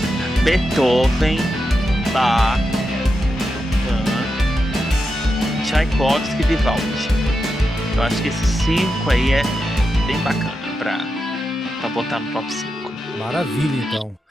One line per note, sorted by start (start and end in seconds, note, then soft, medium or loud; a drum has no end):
0.00 0.18 E1 medium
0.00 0.20 E2 medium
0.00 0.17 E2 medium
0.00 0.18 B2 medium
0.00 0.17 B2 medium
0.00 0.18 E3 medium
0.00 0.17 E3 medium
0.00 0.18 G3 medium
0.00 0.36 B4 medium
0.00 snare loud
0.00 crash medium
0.18 0.35 E1 medium
0.18 0.34 E2 medium
0.18 0.35 B2 loud
0.18 0.35 E3 loud
0.18 0.35 G3 medium
0.18 0.35 B3 loud
0.35 0.52 E1 medium
0.35 0.51 E2 medium
0.35 0.51 B2 medium
0.35 0.51 E3 medium
0.35 0.51 G3 medium
0.35 0.52 D5 medium
0.35 kick loud
0.35 crash medium
0.52 0.69 E1 medium
0.52 0.68 E2 medium
0.52 0.68 B2 medium
0.52 0.68 E3 medium
0.52 0.68 G3 medium
0.52 0.68 E5 medium
0.52 kick medium
0.69 0.85 E1 medium
0.69 0.84 E2 medium
0.69 0.85 B2 loud
0.69 0.86 E3 medium
0.69 0.85 G3 loud
0.69 0.86 B3 loud
0.69 1.02 E5 loud
0.69 snare loud
0.69 crash medium
0.86 1.02 E1 loud
0.86 1.01 E2 medium
0.86 1.01 B2 medium
0.86 1.01 E3 medium
0.86 1.01 G3 medium
1.03 1.20 E1 medium
1.03 1.18 E2 medium
1.03 1.18 B2 loud
1.03 1.19 E3 medium
1.03 1.18 G3 medium
1.03 1.19 B3 loud
1.03 kick loud
1.03 crash medium
1.19 1.36 E1 medium
1.19 1.34 E2 medium
1.19 1.35 B2 medium
1.19 1.35 E3 medium
1.19 1.35 G3 medium
1.19 kick medium
1.36 1.53 E1 medium
1.36 1.52 E2 medium
1.36 1.52 B2 medium
1.36 1.51 E3 medium
1.36 1.52 G3 medium
1.36 1.53 A4 medium
1.36 snare loud
1.36 crash medium
1.53 1.70 E1 medium
1.53 1.69 E2 medium
1.53 1.69 B2 medium
1.53 1.70 E3 medium
1.53 1.68 G3 medium
1.53 1.69 B3 loud
1.53 1.70 B4 medium
1.70 2.03 E1 medium
1.70 1.85 E2 medium
1.70 1.86 B2 medium
1.70 1.85 E3 medium
1.70 1.85 G3 medium
1.70 1.87 D5 medium
1.70 kick loud
1.70 crash medium
1.87 2.02 E2 medium
1.87 2.02 B2 medium
1.87 2.01 E3 medium
1.87 2.02 G3 medium
1.87 2.04 G5 medium
1.87 kick medium
2.03 2.19 E1 medium
2.03 2.20 E2 medium
2.03 2.20 B2 medium
2.03 2.20 E3 loud
2.03 2.19 G3 medium
2.03 2.20 B3 loud
2.03 2.20 E5 medium
2.03 snare loud
2.03 crash medium
2.20 2.37 E1 medium
2.20 2.36 E2 medium
2.20 2.36 B2 medium
2.20 2.36 E3 medium
2.20 2.36 G3 medium
2.20 2.37 G5 loud
2.37 2.54 C2 loud
2.37 2.52 C3 medium
2.37 2.53 E3 medium
2.37 2.53 G3 medium
2.37 2.54 C4 medium
2.37 3.03 E5 loud
2.37 kick loud
2.37 crash medium
2.53 2.70 C2 medium
2.53 2.68 C3 medium
2.53 2.70 E3 medium
2.53 2.69 G3 medium
2.53 kick medium
2.70 2.87 C2 medium
2.70 2.86 C3 medium
2.70 2.87 E3 medium
2.70 2.86 G3 medium
2.70 crash medium
2.74 snare loud
2.87 3.04 C2 medium
2.87 3.02 C3 medium
2.87 3.04 E3 loud
2.87 3.03 G3 loud
2.87 3.04 C4 loud
3.03 3.21 C2 medium
3.03 3.19 C3 medium
3.03 3.20 E3 medium
3.03 3.18 G3 medium
3.03 kick loud
3.03 crash medium
3.20 3.38 C2 medium
3.20 3.36 C3 medium
3.20 3.37 E3 medium
3.20 3.36 G3 medium
3.20 kick medium
3.37 3.55 C2 medium
3.37 3.53 C3 loud
3.37 3.54 E3 loud
3.37 3.54 G3 loud
3.37 3.54 C4 medium
3.37 crash medium
3.41 snare loud
3.54 3.72 C2 medium
3.54 3.69 C3 medium
3.54 3.71 E3 medium
3.54 3.70 G3 medium
3.71 3.89 C2 loud
3.71 3.86 C3 medium
3.71 3.88 E3 medium
3.71 3.86 G3 loud
3.71 3.88 C4 medium
3.71 kick loud
3.71 crash medium
3.87 4.05 C2 medium
3.87 4.03 C3 medium
3.87 4.05 E3 medium
3.87 4.03 G3 medium
3.87 kick medium
4.04 4.22 C2 medium
4.04 4.20 C3 medium
4.04 4.22 E3 medium
4.04 4.20 G3 medium
4.04 4.23 A4 loud
4.04 snare loud
4.04 crash medium
4.23 4.39 C2 medium
4.23 4.37 C3 medium
4.23 4.38 E3 loud
4.23 4.38 G3 loud
4.23 4.39 C4 loud
4.23 4.39 B4 medium
4.38 4.72 C2 medium
4.38 4.54 C3 medium
4.38 4.54 E3 medium
4.38 4.55 G3 medium
4.38 4.55 D5 medium
4.38 kick loud
4.38 crash medium
4.57 4.72 C3 medium
4.57 4.72 E3 medium
4.57 4.72 G3 medium
4.57 4.73 G5 loud
4.57 kick medium
4.73 4.90 E2 medium
4.73 4.89 C3 medium
4.73 4.89 E3 medium
4.73 4.89 G3 loud
4.73 4.89 C4 medium
4.73 4.89 E5 loud
4.73 snare loud
4.73 crash medium
4.90 5.07 D2 medium
4.90 5.06 D3 medium
4.90 5.06 A3 medium
4.90 5.06 D4 loud
4.90 5.06 A5 medium
4.90 kick loud
4.90 crash loud
5.07 5.24 D2 loud
5.07 5.23 D3 medium
5.07 5.23 A3 medium
5.07 5.23 D4 medium
5.07 5.72 F#5 loud
5.07 crash medium
5.25 5.40 D2 medium
5.25 5.39 D3 medium
5.25 5.40 A3 medium
5.25 kick medium
5.41 5.58 D2 medium
5.41 5.56 D3 medium
5.41 5.57 A3 medium
5.41 5.89 D4 medium
5.41 snare loud
5.41 crash medium
5.58 5.74 D2 medium
5.58 5.74 D3 loud
5.58 5.74 A3 medium
5.58 5.74 D4 loud
5.75 5.91 D2 medium
5.75 5.90 D3 medium
5.75 5.90 A3 medium
5.75 kick loud
5.75 crash medium
5.90 6.08 D2 medium
5.90 6.06 D3 medium
5.90 6.06 A3 medium
5.90 6.23 D4 medium
5.90 6.08 A5 medium
5.90 kick medium
6.09 6.25 D2 medium
6.09 6.24 D3 medium
6.09 6.24 A3 medium
6.09 6.25 D4 medium
6.09 6.43 E5 medium
6.09 snare loud
6.09 crash medium
6.26 6.42 D2 medium
6.26 6.40 D3 medium
6.26 6.40 A3 medium
6.26 6.75 D4 medium
6.42 6.59 D2 loud
6.42 6.57 D3 medium
6.42 6.58 A3 medium
6.42 6.58 D4 loud
6.42 6.58 D5 loud
6.42 kick loud
6.42 crash medium
6.59 6.75 D2 medium
6.59 6.74 D3 medium
6.59 6.74 A3 medium
6.59 6.77 D5 medium
6.59 kick medium
6.76 6.92 D2 medium
6.76 6.91 D3 medium
6.76 6.91 A3 medium
6.76 7.23 D4 medium
6.76 7.25 B4 loud
6.76 snare loud
6.76 crash medium
6.93 7.09 D2 medium
6.93 7.08 D3 medium
6.93 7.08 A3 loud
6.93 7.09 D4 loud
7.09 7.42 D2 medium
7.09 7.24 D3 medium
7.09 7.24 A3 medium
7.09 kick loud
7.09 crash medium
7.25 7.41 D3 medium
7.25 7.41 A3 medium
7.25 7.58 D4 medium
7.25 8.25 A4 loud
7.25 kick medium
7.43 7.59 D2 medium
7.43 7.58 D3 medium
7.43 7.58 A3 medium
7.43 7.58 D4 loud
7.43 snare loud
7.43 crash medium
7.59 7.76 A1 medium
7.59 7.73 A2 medium
7.59 7.74 E3 loud
7.59 7.74 A3 medium
7.59 kick loud
7.74 7.93 A1 loud
7.74 7.91 A2 medium
7.74 7.91 E3 loud
7.74 7.91 A3 loud
7.74 crash medium
7.93 8.09 A1 loud
7.93 8.08 A2 medium
7.93 8.08 E3 medium
7.93 kick medium
8.10 8.27 A1 medium
8.10 8.25 A2 medium
8.10 8.25 E3 medium
8.10 8.57 A3 medium
8.10 snare loud
8.10 crash medium
8.26 8.43 A1 medium
8.26 8.42 A2 medium
8.26 8.42 E3 loud
8.26 8.42 A3 loud
8.43 8.60 A1 loud
8.43 8.58 A2 medium
8.43 8.59 E3 medium
8.43 kick loud
8.43 crash medium
8.58 8.76 A1 medium
8.58 8.75 A2 medium
8.58 8.75 E3 medium
8.58 8.92 A3 medium
8.58 9.09 B5 loud
8.58 kick medium
8.76 8.94 A1 medium
8.76 8.93 A2 medium
8.76 8.93 E3 loud
8.76 8.93 A3 loud
8.76 snare loud
8.76 crash medium
8.94 9.10 A1 loud
8.94 9.09 A2 medium
8.94 9.09 E3 medium
8.94 9.43 A3 loud
9.10 9.26 A1 loud
9.10 9.26 A2 medium
9.10 9.26 E3 medium
9.10 9.26 A3 loud
9.10 9.60 B5 loud
9.10 kick loud
9.10 crash medium
9.27 9.43 A1 loud
9.27 9.43 A2 medium
9.27 9.43 E3 medium
9.27 kick loud
9.43 9.60 A1 loud
9.43 9.60 A2 medium
9.43 9.59 E3 medium
9.43 9.92 A3 medium
9.43 snare loud
9.43 crash medium
9.61 9.77 A1 medium
9.61 9.76 A2 loud
9.61 9.77 E3 loud
9.61 9.77 A3 loud
9.61 9.80 A5 loud
9.77 10.10 A1 medium
9.77 9.93 A2 medium
9.77 9.93 E3 loud
9.77 9.95 G5 medium
9.77 kick loud
9.77 crash medium
9.94 10.10 A2 medium
9.94 10.10 E3 medium
9.94 10.26 A3 medium
9.94 10.11 B5 loud
9.94 kick medium
10.12 10.27 A1 medium
10.12 10.27 A2 medium
10.12 10.28 E3 loud
10.12 10.28 A3 loud
10.12 10.45 A5 loud
10.12 snare medium
10.28 10.44 A1 loud
10.28 10.44 A2 medium
10.28 10.44 E3 medium
10.28 snare medium
10.45 11.61 C3 medium
10.45 11.61 G3 loud
10.45 11.60 C4 loud
10.64 11.14 D4 medium
11.16 11.31 E4 medium
11.33 11.65 C4 medium
11.61 11.78 C3 medium
11.61 11.78 G3 medium
11.61 11.77 C4 medium
11.66 11.80 C4 loud
11.79 12.95 D3 medium
11.79 12.96 A3 loud
11.79 11.97 D4 loud
11.79 12.95 D4 loud
11.99 12.49 D4 loud
12.50 12.79 F#4 loud
12.97 13.13 D3 medium
12.97 13.13 A3 medium
12.97 13.12 D4 medium
13.14 13.97 A2 medium
13.14 13.97 E3 loud
13.14 13.97 A3 loud
13.31 13.82 D4 medium
13.83 13.97 E4 medium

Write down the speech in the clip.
Beethoven, Bach, Chopin, Tchaikovsky e Vivaldi. Eu acho que esses cinco aí é, é bem bacana para para botar no top 5. Maravilha, então.